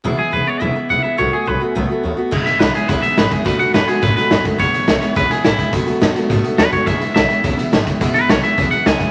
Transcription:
<<
  \new Staff \with { instrumentName = "Clean electric guitar" } { \time 4/4 \key e \major \tempo 4 = 211 r8 gis'8 b'8 cis''8 e''4 fis''8 e''8 | cis''8 gis'8 b'8 r2 r8 | r8 e''8 b'8 gis'8 b'8 e''8 b'8 gis'8 | b'8 fis''8 b'8 gis'8 b'8 b'4 r8 |
cis''2 b'8 gis'8 e'4 | r2. b'8 cis''8 | e''4 e''2. | r8 b'8 cis''8 e''4 fis''8 gis''4 | }
  \new Staff \with { instrumentName = "Steel-string acoustic guitar" } { \time 4/4 \key e \major <e, b, e gis b e'>8 <e gis b e'>8 <e gis b e'>8 <e gis b e'>8 <e, b, e gis b e'>8 <e gis b e'>8 <e gis b e'>8 <e gis b e'>8 | <b, dis a b fis'>8 <a b fis'>8 <dis a b fis'>8 <a b fis'>8 <b, dis a b fis'>8 <a b fis'>8 <dis a b fis'>8 <a b fis'>8 | <e, b, e gis b e'>8 <e gis b e'>8 <e gis b e'>8 <e gis b e'>8 <e, b, e gis b e'>8 <e gis b>8 <e gis b e'>8 <e gis b e'>8 | <b, dis a b fis'>8 <a b fis'>8 <dis a b fis'>8 <a b fis'>8 <b, dis a b fis'>8 <a b fis'>8 <dis a b fis'>8 <a b fis'>8 |
<e, b, e gis b e'>8 <e gis b e'>8 <e gis b e'>8 <e gis b e'>8 <e, b, e gis b e'>8 <e gis b e'>8 <e gis b e'>8 <e gis b e'>8 | <b, dis a b fis'>8 <a b fis'>8 <dis a b fis'>8 <a b fis'>8 <b, dis a b fis'>8 <a b fis'>8 dis8 <a b fis'>8 | <e, b, e gis b e'>8 <e gis b e'>8 <e gis b e'>8 <e gis b e'>8 <e, b, e gis b e'>8 <e gis b e'>8 <e gis b e'>8 <e gis b e'>8 | <e, b, e gis b e'>8 <e gis b e'>8 <e gis b e'>8 <e gis b e'>8 <e, b, e gis b e'>8 <e gis b e'>8 <e gis b e'>8 <e gis b e'>8 | }
  \new Staff \with { instrumentName = "Upright bass" } { \clef bass \time 4/4 \key e \major e,,8 r8 e,,8 r8 e,,8 r8 e,,8 r8 | b,,8 r8 b,,8 r8 b,,8 r8 dis,8 r8 | e,,8 gis,,8 b,,8 r8 cis,8 r8 gis,,8 r8 | b,,8 dis,8 fis,8 r8 gis,8 r8 fis,8 r8 |
e,,8 gis,,8 b,,8 r8 cis,8 r8 a,,8 r8 | b,,8 dis,8 fis,8 r8 gis,8 r8 dis,8 r8 | e,,8 gis,,8 b,,8 r8 cis,8 r8 gis,,8 r8 | e,,8 gis,,8 b,,8 r8 cis,8 r8 cis,8 r8 | }
  \new DrumStaff \with { instrumentName = "Drums" } \drummode { \time 4/4 r4 r4 r4 r4 | r4 r4 r4 r4 | <cymc bd>8 <hh sn>8 <hh sn>8 hh8 <hh bd sn>8 hh8 <hh sn>8 <hh bd>8 | <hh bd sn>8 hh8 <hh sn>8 hh8 <hh bd>8 <hh sn>8 <hh sn>8 <hh bd>8 |
<hh bd>8 hh8 <hh sn>8 hh8 <hh bd>8 <hh sn>8 <hh sn>8 <hh bd>8 | <hh bd>8 hh8 <hh sn>8 hh8 <hh bd>8 hh8 <hh sn>8 <hh bd>8 | <hh bd sn>8 hh8 <hh sn>8 hh8 <hh bd>8 hh8 <hh sn>8 <hh bd>8 | <hh bd sn>8 hh8 <hh sn>8 hh8 <hh bd>8 hh8 <hh sn>8 <hh bd>8 | }
>>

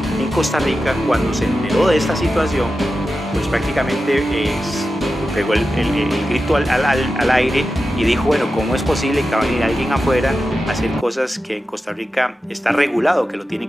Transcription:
<<
  \new Staff \with { instrumentName = "Distorted electric guitar" } { \clef bass \time 4/4 \key g \lydian \tempo 4 = 109 <d, a,>8 <d, a,>8 <d, b,>8 <d, a,>8 <d, b,>8 <d, b,>8 <d, a,>8 <d, a,>8 | <g, d>8 <g, d>8 <g, e>8 <g, d>8 <g, e>8 <g, e>8 <g, d>8 <g, d>8 | <g, d>8 <g, d>8 <g, e>8 <g, d>8 <g, e>8 <g, e>8 <g, d>8 <g, d>8 | <d, a,>8 <d, a,>8 <d, b,>8 <d, a,>8 <d, b,>8 <d, b,>8 <d, a,>8 <d, a,>8 |
<d, a,>8 <d, a,>8 <d, b,>8 <d, a,>8 <d, b,>8 <d, b,>8 <d, a,>8 <d, a,>8 | }
  \new Staff \with { instrumentName = "Fingered electric bass" } { \clef bass \time 4/4 \key g \lydian d,,16 r16 d,16 r16 d,,16 d,,16 d,,16 r16 a,,4 b,,8 a,,8 | g,,16 r16 g,,16 r16 g,,16 g,,16 g,,16 r16 b,,8 g,,8 r4 | g,,16 r16 g,16 r16 g,,16 g,,16 g,,16 r16 d,2 | d,,16 r16 d,,16 r16 d,,16 d,,16 d,,16 r16 fis,,8 d,,8 r4 |
d,,16 r16 d,16 r16 d,,16 d,,16 d,,16 r16 a,,8 e,,8 fis,,8 a,,8 | }
  \new DrumStaff \with { instrumentName = "Drums" } \drummode { \time 4/4 <hho bd>8 hho8 <hho sn>8 hho8 <hho bd>8 <hho bd>8 <hho sn>8 sn16 tomfh16 | <hho bd>8 hho8 <hho sn>8 <hho sn>8 <hho bd>8 <hho bd>8 <hho sn>8 <hho bd>16 bd16 | <hho bd>8 hho8 <hho sn>8 hho8 <hho bd>8 <hho bd>8 <hho sn>8 <hho bd>16 bd16 | <hho bd>8 hho8 <hho sn>8 <hho sn>8 <hho bd>8 <hho bd>8 <hho sn>8 <hho bd>16 bd16 |
<hho bd>8 hho8 <hho sn>8 hho8 <hho bd>8 <hho bd>8 tommh16 sn16 bd16 tomfh16 | }
>>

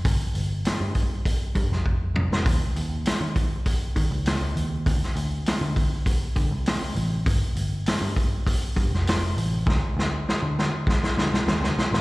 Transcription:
<<
  \new Staff \with { instrumentName = "Picked electric bass" } { \clef bass \time 4/4 \key d \phrygian \tempo 4 = 100 g,,16 r16 g,,8 r16 g,8 r8. g,16 f,,8. f,,8 | dis,16 r16 dis,8 r16 dis8 r8. dis16 cis,8. dis,8 | d,16 r16 d,8 r16 d8 r8. d16 c,8. a,,8 | g,,16 r16 g,,8 r16 g,8 r8. g,16 f,,8. a,,8 |
d,16 r16 d,8 r16 d8 r8. d16 c,16 ees,16 d,16 c,16 a,,16 | }
  \new DrumStaff \with { instrumentName = "Drums" } \drummode { \time 4/4 <hho bd>8 hho8 <hho sn>8 <hho bd>8 <hho bd>8 <hho bd>16 sn16 bd8 toml16 sn16 | <hho bd>8 hho8 <hho sn>8 <hho bd>8 <hho bd>8 <hho bd>8 <hho sn>8 hho8 | <hho bd>16 sn16 hho8 <hho sn>8 <hho bd>8 <hho bd>8 <hho bd>8 <hho sn>8 hho8 | <hho bd>8 hho8 <hho sn>8 <hho bd>8 <hho bd>8 <hho bd>16 sn16 <hho sn>8 hho8 |
<bd sn>8 sn8 sn8 sn8 <bd sn>16 sn16 sn16 sn16 sn16 sn16 sn16 sn16 | }
>>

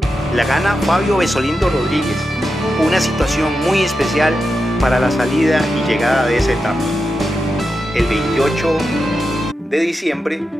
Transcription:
<<
  \new Staff \with { instrumentName = "Lead electric guitar" } { \time 4/4 \key a \mixolydian \tempo 4 = 75 r4. e''4 d''8 b'16 d''8. | d''2 r2 | r4. e''4 c''8 b'16 c''8. | }
  \new Staff \with { instrumentName = "Overdriven electric guitar" } { \clef bass \time 4/4 \key a \mixolydian <d, a, d>4 <c g c'>8 <d, a,>8 <g, d g>8 <d, a,>8 <d, a, d>4 | <d a d'>4 <bes, f bes>4 <c g c'>4 <d a d'>4 | <a, e a>4 <g, d g>8 <a, e>8 <d a d'>8 <a, e>8 <a, e a>4 | }
  \new Staff \with { instrumentName = "Picked electric bass" } { \clef bass \time 4/4 \key a \mixolydian d,,4 c,8 d,,8 g,,8 d,,8 d,,4 | d,4 bes,,4 c,4 d,4 | a,,4 g,,8 a,,8 d,8 a,,8 a,,4 | }
  \new DrumStaff \with { instrumentName = "Drums" } \drummode { \time 4/4 <hho bd>8 hho8 <hho sn>8 hho8 <hho bd>8 hho8 <hho sn>8 hho8 | <hho bd>8 hho8 <hho sn>8 hho8 <hho bd>8 hho8 <hho sn>8 hho8 | <hho bd>8 hho8 <hho sn>8 hho8 <hho bd>8 hho8 <hho sn>8 hho8 | }
>>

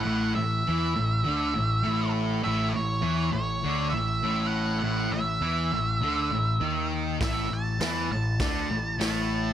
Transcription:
<<
  \new Staff \with { instrumentName = "Lead electric guitar" } { \time 4/4 \key a \major \tempo 4 = 101 fis''8 e''2. r8 | e''8 cis''4 cis''4 e''4 fis''8 | fis''8 e''2. r8 | e''8 a''4 a''4. a''4 | }
  \new Staff \with { instrumentName = "Distorted electric guitar" } { \clef bass \time 4/4 \key a \major a,8 a,8 e8 a,8 d8 a,8 a,4 | a,8 a,8 e8 a,8 d8 a,8 a,4 | a,8 a,8 e8 a,8 d8 a,8 dis4 | a,8 a,8 e8 a,8 d8 a,8 a,4 | }
  \new Staff \with { instrumentName = "Picked electric bass" } { \clef bass \time 4/4 \key a \major a,,8 a,,8 e,8 a,,8 d,8 a,,8 a,,4 | a,,8 a,,8 e,8 a,,8 d,8 a,,8 a,,4 | a,,8 a,,8 e,8 a,,8 d,8 a,,8 dis,4 | a,,8 a,,8 e,8 a,,8 d,8 a,,8 a,,4 | }
  \new DrumStaff \with { instrumentName = "Drums" } \drummode { \time 4/4 r4 r4 r4 r4 | r4 r4 r4 r4 | r4 r4 r4 r4 | <hho bd sn>4 <hho sn>4 <hho bd sn>4 <hho sn>4 | }
>>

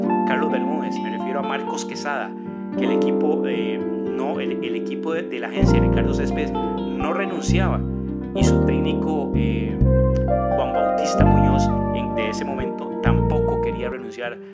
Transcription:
<<
  \new Staff \with { instrumentName = "Soft synth lead" } { \time 6/8 \key g \minor \tempo 4. = 43 r2. | r2. | r2. | r4. c''8 d''8 ees''8 |
f''8 d''8 d''8 bes'4. | }
  \new Staff \with { instrumentName = "Clean electric guitar" } { \time 6/8 \key g \minor r8 c'8 d'16 f'16 a'16 bes'4~ bes'16 | r2. | r8. f'16 a'16 bes'16 g'16 f'4~ f'16 | r2. |
r2. | }
  \new Staff \with { instrumentName = "Tine electric piano" } { \time 6/8 \key g \minor << { r2. | r2. | r2. | r2 <c'' f''>16 <d'' g''>16 <c'' f''>16 <bes' ees''>16~ |
<bes' ees''>16 r2 r8. | } \\ { <g bes d' f' a''>2. | <g c' ees' f' a'>2. | <g c' cis' d' f' bes'>2. | <g c' ees' f' bes'>2. |
<g bes d' f' a''>2. | } >> }
  \new Staff \with { instrumentName = "Fingered electric bass" } { \clef bass \time 6/8 \key g \minor r2. | r2. | bes,,4. r8 c,4 | ees,4 d,8 c,4 fis,,8 |
g,,4. r8 bes,,4 | }
>>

